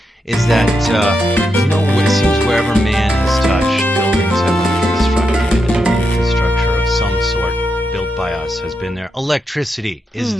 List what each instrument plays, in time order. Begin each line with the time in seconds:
0.33 upright bass A#1, horn section D4 F4, high bongo, high conga, high timbale, long guiro, claves, maracas
0.50 grand piano A#3 A#4 A#5, high bongo, high conga, high timbale
0.67 grand piano D3 D4 D5, high bongo, high conga, high timbale, low timbale, short guiro, claves, maracas
0.85 upright bass F2, grand piano A#3 A#4 A#5, high bongo, high conga, high timbale, short guiro, maracas
1.02 horn section A#4 D5, high bongo, high conga, long guiro, maracas
1.20 grand piano F3 F4 F5, high bongo, high conga, high timbale, maracas
1.37 upright bass G2, horn section F4 C5, high bongo, low bongo, high conga, high timbale, low timbale, short guiro, claves, maracas
1.54 grand piano B3 B4 B5, horn section G4 A#4, high conga, short guiro, maracas
1.71 grand piano D3 D4 D5, horn section D4 G4, high bongo, high conga, high timbale, long guiro, maracas
1.89 high bongo, high conga, high timbale
2.06 grand piano B3 B4 B5, high bongo, high conga, high timbale, low timbale, short guiro, claves, maracas
2.23 upright bass D2, grand piano G3 G4 G5, high bongo, high conga, short guiro, maracas
2.40 high bongo, high conga, high timbale, long guiro, maracas
2.58 grand piano D4 D5 D6, high bongo, high conga, high timbale, claves
2.75 upright bass C2, high bongo, low bongo, high conga, low timbale, short guiro, maracas
2.92 grand piano G3 G4 G5, short guiro, maracas
3.08 horn section C4 E4, high bongo, high conga, high timbale, long guiro, claves, maracas
3.27 grand piano C4 C5 C6, high bongo, high conga, high timbale
3.44 grand piano E3 E4 E5, high bongo, high conga, high timbale, low timbale, short guiro, claves, maracas
3.61 upright bass G2, grand piano C4 C5 C6, high bongo, high conga, high timbale, short guiro, maracas
3.78 horn section G4 C5, high bongo, high conga, long guiro, maracas
3.95 grand piano G3 G4 G5, high bongo, high conga, high timbale, maracas
4.13 upright bass F2, horn section G4 A#4, high bongo, low bongo, high conga, high timbale, low timbale, short guiro, claves, maracas
4.30 grand piano C4 C5 C6, horn section F4 A4, high conga, short guiro, maracas
4.47 grand piano F3 F4 F5, high bongo, high conga, high timbale, long guiro, maracas
4.59 high timbale
4.65 high bongo, high conga, maracas
4.71 high timbale
4.82 grand piano C4 C5 C6, high bongo, high conga, short guiro, claves, maracas
4.94 low timbale
4.99 upright bass C2, grand piano A3 A4 A5, high bongo, high conga, short guiro, maracas
5.17 low bongo, high conga, low timbale, long guiro, maracas
5.28 low timbale
5.34 grand piano F4 F5 F6, low bongo, high conga, claves, maracas
5.40 low timbale
5.51 upright bass A#1, low bongo, high conga, low timbale, short guiro, maracas
5.63 low timbale
5.68 grand piano F3 F4 F5, low bongo, high conga, short guiro, maracas
5.75 low timbale
5.85 upright bass A#1, grand piano A#3 F4 A#4 D5 F5 A#5, horn section A#4, low bongo, low conga, low timbale, long guiro, claves, maracas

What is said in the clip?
is that uh, you know it seems wherever man has touched, buildings have been constructed, an infrastructure of some sort built by us has been there. Electricity is Hmm.